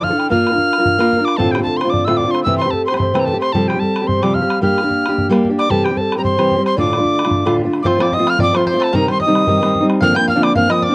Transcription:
Already playing: D2 D3 F3 D4 E4
0.04 F5 F6, bodhran
0.10 D3 D4 E4 A4
0.19 G5, bodhran
0.30 A#3 D4 F4 A#4 F5 F6, bodhran
0.47 bodhran
0.51 D4 F4 A#4, bodhran
0.58 bodhran
0.73 bodhran
0.78 D4 F4 A#4
0.86 bodhran
0.99 A#3 D4 F4 A#4, bodhran
1.13 bodhran
1.18 D4 F4 A#4
1.25 D6, bodhran
1.37 D2 A2 D3 A3 C4 F4 A4 A5, bodhran
1.51 G4 G5, bodhran
1.58 D3 A3 C4 F4, bodhran
1.63 A4 A5, bodhran
1.77 C5 C6
1.81 F4, bodhran
1.86 D3 A3 C4
1.90 D5 D6, bodhran
2.05 D2 A2 D3 A3 C4 F4 E5 E6, bodhran
2.17 D5 D6, bodhran
2.26 D3 A3 C4 F4
2.31 C5 C6, bodhran
2.44 C3 E3 A3 C4 G4 E5 E6, bodhran
2.58 C6, bodhran
2.62 G4 C5
2.67 A3 C4 A5, bodhran
2.73 A4, bodhran
2.86 C5 C6, bodhran
2.92 A3 C4 G4, bodhran
2.97 C5 C6, bodhran
3.14 C3 E3 A3 C4 G4, bodhran
3.19 A#5
3.25 A4 A5, bodhran
3.33 A3 C4 G4
3.41 C5 C6, bodhran
3.52 C3 F3 G3 C4 G4 A4 A5, bodhran
3.68 G4 G5, bodhran
3.74 G3 C4 G4, bodhran
3.80 A4 A5, bodhran
3.96 bodhran
4.02 G3 C4 G4
4.07 C5 C6, bodhran
4.22 C3 F3 G3 C4 G4 D5 D6, bodhran
4.34 F5 F6, bodhran
4.41 G3 C4 G4
4.50 bodhran
4.61 G3 A#3 D4 G4 F5 F6, bodhran
4.78 bodhran
4.83 A#3 D4 G4, bodhran
4.91 bodhran
5.06 G4, bodhran
5.10 A#3 D4
5.18 bodhran
5.29 G3 A#3 D4 G4, bodhran
5.45 bodhran
5.49 A#3 D4 G4
5.58 D5 D6, bodhran
5.69 C3 E3 G3 C4 G4 A4 A5, bodhran
5.84 G4 G5, bodhran
5.91 G3 C4
5.97 C5 A5, bodhran
6.01 A4
6.12 G4, bodhran
6.17 G3 C4 A#4 A#5
6.22 C5 C6, bodhran
6.37 C3 E3 G3 C4 G4, bodhran
6.51 bodhran
6.56 G3 C4 G4
6.64 C5 C6, bodhran
6.77 D2 A2 D3 A3 D4 F4 D5 D6, bodhran
6.93 bodhran
6.97 D3 A3 D4 F4, bodhran
7.05 bodhran
7.19 bodhran
7.24 D3 A3 D4 F4, bodhran
7.31 bodhran
7.45 D2 A2 D3 A3 D4 F4, bodhran
7.59 bodhran
7.64 D3 A3 D4 F4
7.73 bodhran
7.82 F3 A3 C4 F4 C5 D6, bodhran
7.87 C6
7.98 F3 A3 C4 F4 D5, bodhran
8.02 D6
8.12 D#5 D#6, bodhran
8.18 F3 A3 C4 F4
8.27 F5 F6, bodhran
8.38 F3 A3 C4 F4 D5, bodhran
8.42 D6
8.54 F3 A3 C4 F4 C5 C6, bodhran
8.66 C5 C6, bodhran
8.74 A3 C4 F4
8.80 A4 A5, bodhran
8.93 C3 D#3 G3 C4 D#4 A#4 A#5, bodhran
9.08 D#3 G3 C4 D#4 C5 C6, bodhran
9.20 D#5 D#6, bodhran
9.27 C3 D#3 G3 C4 D#4
9.35 bodhran
9.47 D#3 G3 C4 D#4, bodhran
9.60 D#3 G3 C4 D#4, bodhran
9.75 bodhran
9.80 G3 C4 D#4
9.90 bodhran
10.01 D2 D3 F3 A#3 C4 D4 F5 F6, bodhran
10.15 F3 A#3 C4 D4 G5 G6, bodhran
10.28 F5 F6, bodhran
10.35 D2 D3 F3 A#3 C4 D4
10.42 D5 D6, bodhran
10.55 F3 A#3 C4 D4 F5 F6, bodhran
10.69 F3 A#3 C4 D4 D#5 D#6, bodhran
10.82 D5 D6, bodhran
10.89 A#3 C4 D4

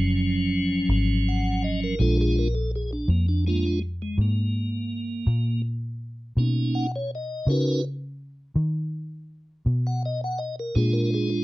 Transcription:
Already playing: F#1 F3 F#3 C#4
0.89 G#1
1.28 F#5
1.64 D#5
1.83 A#4
1.99 A#1 G#3 D4 F4 A4
2.21 G#4
2.39 A#4
2.55 A4
2.76 G#4
2.93 D4
3.08 F2 A#3
3.29 D4
3.47 G#3 A#3 D4 F4
3.66 G#3
4.02 G#3
4.18 G#2 A#3
5.27 A#2
6.37 B2 A#3 C#4 D#4
6.75 F#5
6.96 C#5
7.15 D#5
7.47 C#3 C#4 D#4 F#4 A#4
7.51 B4
8.56 D#3
9.66 B2
9.87 F#5
10.06 D#5
10.24 F#5
10.38 D#5
10.60 A#4
10.75 A#2 G#3 D4 F4 G#4
10.93 A#4
11.14 G#4
11.30 D4

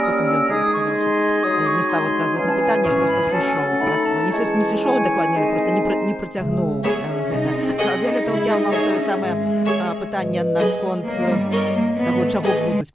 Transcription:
Already playing: G3 A#3 C#4 A#4
0.03 D#6
0.27 E6
0.49 G#3 D#4 G#4 D#6
0.74 C#6
0.96 G#3 D#4 C6
1.42 F#3 G#3 D#4 D#6
1.67 C#6
1.90 G#3 D#4 C6
2.37 E3 G#3 C#4 G#4
2.48 A5
2.60 G#5
2.84 G#3 C#4 G#4 C#6
3.08 B5
3.31 F#3 A3 C#4 A4 A5
3.44 G#5
3.56 F#5
3.80 A3 D#4 B5
4.06 A5
4.31 E3 G#3 C#4 E4 C#5 A5
4.83 E3 C#4 E4 C#5 G#5
5.35 D#3 G#3 C4 D#4 C5
6.37 C#2 G#4 E5
6.84 B3 G#4 C#5 E5
7.08 C#4
7.31 C2 D#4 D#5
7.55 C4
7.79 G#4 D#5 F#5
8.03 D#4
8.26 C#2 E4 E5
8.49 D#4
8.72 G#4 C#5 E5
8.96 C#4
9.19 G#1 G#3
9.66 G#4 C#5 E5
10.13 G#1 B4 D#5
10.59 F#3 G#4 B4 D#5
10.83 G#3
11.05 G1 A#3 C#5
11.29 G3
11.52 A#4 C#5 D#5
11.75 A#3
11.97 G#1 B3 B4
12.21 A3
12.44 G#4 B4 D#5
12.67 G#3

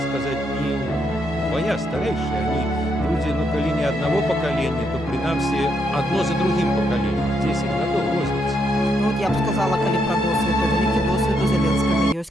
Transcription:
Already playing: C#2 C#3 G#3 C#4 G#4 C#5 F5
0.36 G#3 G#4 C#5
0.88 D2 D3 E3 E4 A4 E5
1.41 D4 E4 G#4 E5
1.93 D2 D3 F#3 A4 F#5
2.48 D4 E4 E5
2.98 D2 D3 E3 B4 E5
3.52 D4 E4 A4 E5
4.03 D2 D3
4.54 D4 E4 E5
5.07 C#2 C#3 F3 C#4 F4 G#5
5.60 C#4 F4 G#4 C#5
6.12 C#2 C#3 C#5
6.66 C#4 F4 A4 C#5
7.17 C#2 C#3 F3 G#4 F5
7.70 C#4 F4 C#5
8.22 C#2 C#3 G#3 G#5
8.76 C#4 F4 C#5
9.26 C#2 C#3 A3 E4 A4 A5
9.55 C#4 A4
9.80 A3 C#4 E4 E5
10.07 C#4 A4
10.33 C#2 C#3 A3 E4 C#5
10.59 C#4 A4
10.86 A3 C#4 E4 B4 E5
11.13 C#4 A4
11.37 C#2 C#3 A3 C#4 E4 A4 C#6
11.65 C#4 A4
11.91 A3 C#4 E4 E5

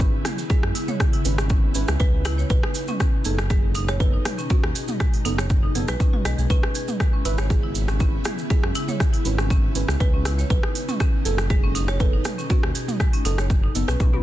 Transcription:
Already playing: G#1 C#3 B3 E4
0.00 C#4 E4 B4, kick, cabasa
0.25 E4 G#4, cross-stick, mid tom, open hi-hat, cabasa
0.38 cabasa
0.50 G#3 G#4, kick, cabasa
0.63 F#2, cross-stick
0.75 E4, open hi-hat, cabasa
0.88 C#5, mid tom, cabasa
1.00 kick, cross-stick, cabasa
1.13 E4, open hi-hat
1.25 G#1 C#4 E4 B4, open hi-hat, cabasa
1.38 C#4, cross-stick, cabasa
1.49 C#4, kick, cabasa
1.74 G#1 C#4 E4 G#4 B4, open hi-hat, cabasa
1.88 C#2, cross-stick, cabasa
2.00 C#2 G#3 B4, kick, cabasa
2.25 E4, cross-stick, open hi-hat, cabasa
2.38 C#5, cabasa
2.50 B1 B2 D#4 B4, kick, cabasa
2.63 D#4, cross-stick
2.74 open hi-hat, cabasa
2.88 C#4, mid tom, cabasa
3.00 C#4, kick, cross-stick, cabasa
3.25 F#1 B3 D#4 G#4 A4, open hi-hat, cabasa
3.38 cross-stick, cabasa
3.50 G#3 G#4, kick, cabasa
3.75 D#4, open hi-hat, cabasa
3.88 C#5, cross-stick, cabasa
4.00 B3 D#4 A4 B4, kick, cabasa
4.13 D#4
4.25 cross-stick, mid tom, open hi-hat, cabasa
4.38 C#4, cabasa
4.50 C#4 F#4, kick, cabasa
4.63 D#2, cross-stick
4.75 G#4, open hi-hat, cabasa
4.88 mid tom, cabasa
5.00 G#3, kick, cross-stick, cabasa
5.14 open hi-hat
5.25 F#1 B3 D#4 A4, open hi-hat, cabasa
5.38 C#5, cross-stick, cabasa
5.50 kick, cabasa
5.63 D#4
5.75 F#1 B3 D#4 G#4 A4, open hi-hat, cabasa
5.88 B1 G#3 B4, cross-stick, cabasa
6.00 C#4, kick, cabasa
6.13 F#4, mid tom
6.25 B1 G#3 D#5, cross-stick, open hi-hat, cabasa
6.38 B1 G#4, cabasa
6.50 C#2 C#3 B3 C#4 E4 B4, kick, cabasa
6.63 cross-stick
6.75 G#4, open hi-hat, cabasa
6.88 mid tom, cabasa
7.00 G#3, kick, cross-stick, cabasa
7.13 C#4
7.25 G#1 C#4 E4 B4, open hi-hat, cabasa
7.38 C#5, cross-stick, cabasa
7.50 G#4, kick, cabasa
7.64 E4
7.75 open hi-hat, cabasa
7.88 C#4, cross-stick, cabasa
8.00 C#4 E4 B4, kick, cabasa
8.24 E4 G#4, cross-stick, mid tom, open hi-hat, cabasa
8.38 cabasa
8.50 G#3 G#4, kick, cabasa
8.63 F#2 C#4, cross-stick
8.75 E4, open hi-hat, cabasa
8.88 C#5, mid tom, cabasa
9.00 kick, cross-stick, cabasa
9.14 E4, open hi-hat
9.25 G#1 C#4 E4 B4, open hi-hat, cabasa
9.38 C#4, cross-stick, cabasa
9.50 C#4, kick, cabasa
9.75 G#1 C#4 E4 G#4 B4, open hi-hat, cabasa
9.88 C#2, cross-stick, cabasa
10.00 C#2 G#3 B4, kick, cabasa
10.13 C#4
10.25 E4, cross-stick, open hi-hat, cabasa
10.39 C#5, cabasa
10.50 B1 B2 D#4 B4, kick, cabasa
10.63 D#4, cross-stick
10.75 open hi-hat, cabasa
10.88 C#4, mid tom, cabasa
11.00 kick, cross-stick, cabasa
11.25 F#1 B3 D#4 G#4 A4, open hi-hat, cabasa
11.38 cross-stick, cabasa
11.50 G#3 G#4, kick, cabasa
11.63 C#4
11.75 D#4, open hi-hat, cabasa
11.88 C#5, cross-stick, cabasa
12.00 B3 D#4 A4 B4, kick, cabasa
12.13 D#4
12.25 cross-stick, mid tom, open hi-hat, cabasa
12.38 C#4, cabasa
12.50 C#4 F#4, kick, cabasa
12.63 D#2, cross-stick
12.75 G#4, open hi-hat, cabasa
12.88 mid tom, cabasa
13.00 G#3, kick, cross-stick, cabasa
13.13 C#4, open hi-hat
13.25 F#1 B3 D#4 A4, open hi-hat, cabasa
13.38 C#5, cross-stick, cabasa
13.50 kick, cabasa
13.63 D#4
13.75 F#1 B3 D#4 A4, open hi-hat, cabasa
13.88 B1 C#4 B4, cross-stick, cabasa
14.00 B1 C#4, kick, high tom, cabasa
14.13 B3, high tom

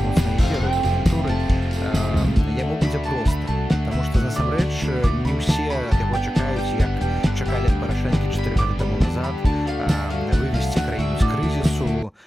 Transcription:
Already playing: G1 G3 B3 D4 G4 G5
0.15 E1 G2 D3 G3 B3 D4 G4, snare, ride, tambourine
0.29 tambourine
0.38 F1 F2 C3 F3 A3 C4 F4 G4, kick, tambourine, crash
0.43 F5
0.54 G5
0.60 F1 F2 C3 F3 A3 C4, tambourine
0.64 F4
0.73 tambourine
0.83 F1 F3 A3 C4 F4 G4, ride, tambourine
1.05 F1 F3 A3 C4 F4 G4, kick, snare, ride, tambourine
1.26 F1 F3 A3 C4 F4 G4 A5, ride, tambourine
1.39 tambourine
1.49 F1, kick, ride
1.62 tambourine
1.71 G4, ride, tambourine
1.75 A3 C4
1.84 tambourine
1.93 F1 F2 C3 F3 A3 C4 F4 G4, snare, tambourine
2.06 tambourine
2.14 C2 A3 C4 F4, mid tom, tambourine
2.18 F3
2.25 floor tom
2.36 D2 D3 A3 D4 F#4, kick, closed hi-hat
2.59 F#4, closed hi-hat
2.63 A3 D4
2.81 D2 D3 A3 D4 F#4 B5, snare, closed hi-hat
3.04 D3 A3 D4 F#4 A5, closed hi-hat
3.25 D2 D3 A3 D4 F#4 B5, kick, closed hi-hat
3.47 C2 D3 D4 F#4 A5, closed hi-hat
3.52 A3
3.70 D2 D3 A3 D4 F#4 F#5, snare, closed hi-hat
3.91 D2 F#4 E5, closed hi-hat
4.14 A2 D3 A3 D4 F#4 F#5, kick, closed hi-hat
4.36 D2 A3 D4 F#4 D5, closed hi-hat
4.58 D2 D3 A3 D4 F#4, snare, closed hi-hat
4.81 D2 D3 A3 D4 F#4 B5, closed hi-hat
5.04 D2 D3 A3 D4 F#4 D6, kick, closed hi-hat
5.25 D2 D3 A3 D4 F#4 B5, closed hi-hat
5.47 D2 D3 A3 D4 F#4 A5, snare, closed hi-hat
5.70 F#4 B5, closed hi-hat
5.91 G1 G2 D3 G3 B3 D4 G4 A5, kick, closed hi-hat
6.13 G3 B3 D4 G4 G5, closed hi-hat
6.35 G1 G2 D3 G3 B3 D4 G4 A5, snare, closed hi-hat
6.54 G3 B3 D4 G4 G5
6.58 closed hi-hat
6.78 G1 G3 B3 D4 G4 F#5, kick, closed hi-hat
7.01 E1 G3 B3 D4 G4 G5, closed hi-hat
7.23 G1 G2 D3 G3 B3 D4 G4 F#5, snare, closed hi-hat
7.46 G1 G4 E5, closed hi-hat
7.67 D2 G2 D3 G3 B3 D4 G4 G5, kick, closed hi-hat
7.89 G1 G3 B3 D4 G4, closed hi-hat
8.09 G1 G2 D3 G3 B3 D4 G4, closed hi-hat
8.13 snare
8.33 G1 G3 B3 D4 G4, closed hi-hat
8.38 B5
8.54 G1 G3 B3 D4 G4, kick, closed hi-hat
8.58 D6
8.77 G1 B3 D4 G4 B5, closed hi-hat
8.82 G3
9.00 E2 G2 D3 G3 B3 D4 G4 A5, kick, snare, closed hi-hat
9.21 G4 B5, closed hi-hat
9.45 D2 D3 A3 D4 F#4 A5, kick, closed hi-hat
9.66 A3 D4 F#4 F5, closed hi-hat
9.87 D2 D3 A3 D4 A5, snare, closed hi-hat, tambourine
9.91 F#4
10.10 D3 A3 D4 F#4 F5, closed hi-hat
10.31 D2 D3 A3 D4 F#4 F#5, kick, closed hi-hat
10.53 C2 D3 A3 D4 F#4 F5, closed hi-hat
10.76 D2 D3 A3 D4 F#4 F#5, snare, closed hi-hat, tambourine
10.98 D2 F#4 E5, closed hi-hat
11.19 A2 D3 A3 D4 F#4 A4 D5, kick, closed hi-hat
11.41 D2 A3 D4 F#4, closed hi-hat
11.63 D2 D3 A3 D4 F#4, snare, closed hi-hat, tambourine
11.86 D2 D3 A3 D4 F#4, closed hi-hat

